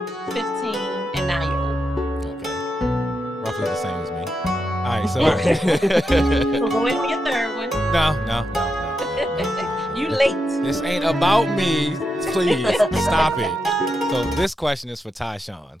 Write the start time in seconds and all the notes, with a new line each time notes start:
Already playing: F#3
0.07 F#4
0.27 C#4 F#4 A4
0.74 B4
1.14 C#2 C#3 C#5
1.97 C#4 F#4 A4
2.44 A4
2.81 B1 B3
3.46 G#4
3.61 A4 B4 D5
3.66 F#4
4.27 E4
4.44 F#2 F#3 F#4
5.26 A4 B4 D5
6.08 C#2 C#4 G#4
6.71 F#4
6.90 F4 A4 C#5 F5
7.32 B4
7.71 G#1 G#3 C#5
8.55 G#4 C#5 F5
8.98 B4
9.39 F#3
9.44 A4
10.25 C#4 E4 F#4 A4
10.69 D4
11.11 C#3 E4
11.58 F#4
12.00 E4 F#4 A4
12.91 F#1 F#3
12.96 A#4
13.65 G#4
13.80 C#4 F#4 A#4
13.87 A#4
13.94 A#4
14.01 A#4
14.10 A#4
14.15 A#4
14.23 C#2 A#4
14.32 A#4
14.37 A#4